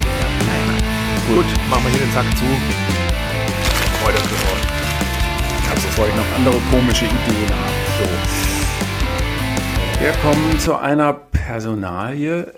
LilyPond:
<<
  \new Staff \with { instrumentName = "Lead electric guitar" } { \time 4/4 \key a \minor \tempo 4 = 157 <c' c''>8 <d' d''>8 <a a'>2.~ | <a a'>2. r8 <c' c''>8 | <d' d''>8 <c' c''>4 <d' d''>8 <e' e''>8 <c' c''>8 <c' c''>8 <d' d''>8~ | <d' d''>8 <f' f''>2 r4 <c' c''>8 |
<d' d''>8 <c' c''>4 <d' d''>8 <e' e''>8 <d' d''>8 <c' c''>8 <b b'>8~ | <b b'>8 <d' d''>2 r4 <c' c''>8 | <d' d''>8 <c' c''>4 <d' d''>8 <e' e''>8 <c' c''>8 <c' c''>8 <d' d''>8 | }
  \new Staff \with { instrumentName = "Distorted electric guitar" } { \clef bass \time 4/4 \key a \minor <g, d g>8 <c g c'>8 <a, e a>2. | <g, d g>8 <c g c'>8 <a, e a>4 <d a d'>4 <g d' g'>8 <f c' f'>8 | <a, e a>8 <a, e a>8 <a, e a>8 <a, e a>8 <a, e a>8 <a, e a>8 <a, e a>8 <a, e a>8 | <d a d'>8 <d a d'>8 <d a d'>8 <d a d'>8 <d a d'>8 <d a d'>8 <d a d'>8 <f, c f>8 |
<f, c f>8 <f, c f>8 <f, c f>8 <f, c f>8 <f, c f>8 <f, c f>8 <f, c f>8 <g, d g>8 | <g, d g>8 <g, d g>8 <g, d g>8 <g, d g>8 <g, d g>8 <g, d g>8 <g, d g>8 <g, d g>8 | <a, e a>8 <a, e a>8 <a, e a>8 <a, e a>8 <a, e a>8 <a, e a>8 <a, e a>8 <a, e a>8 | }
  \new Staff \with { instrumentName = "Picked electric bass" } { \clef bass \time 4/4 \key a \minor g,,8 c,8 a,,2. | g,,8 c,8 a,,4 d,4 g,8 f,8 | a,,8 a,,8 g,,8 a,,8 g,,8 g,,8 a,,8 c,8 | d,8 d,8 c,8 d,8 c,8 c,8 d,8 f,,8 |
f,,8 f,,8 d,8 f,,8 d,8 d,8 f,,8 g,,8 | g,,8 g,,8 f,,8 g,,8 f,,8 f,,8 g,,8 f,,8 | a,,8 a,,8 g,,8 a,,8 g,,8 g,,8 a,,8 cis,8 | }
  \new DrumStaff \with { instrumentName = "Drums" } \drummode { \time 4/4 <hho bd>8 bd8 <hho sn>4 <hho bd>4 <hho sn>4 | <hho bd>8 bd8 <hho sn>4 <hho bd>4 sn8 sn8 | <hho bd>8 hho8 <hho sn>8 <hho bd>8 <hho bd>8 <hho bd>8 <hho sn>8 <hho bd>8 | <hho bd>8 hho8 <hho sn>8 <hho bd>8 <hho bd>8 <hho bd>8 <hho sn>8 <hho bd>8 |
hho8 hho8 <hho sn>8 <hho bd>8 <hho bd>8 <hho bd>8 <hho sn>8 <hho bd>8 | hho8 hho8 <hho sn>8 <hho bd>8 <hho bd>8 <hho bd>8 <hho sn>8 <hho bd>8 | <hho bd>8 hho8 <hho sn>8 <hho bd>8 <hho bd>8 <hho bd>8 <hho sn>8 <hho bd>8 | }
>>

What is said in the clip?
Ja, Naja. naja. Gut. Gut. machen wir hier den Sack zu. Reuters Report. Ja, bevor ich noch andere komische Ideen habe. So. Wir kommen zu einer Personalie.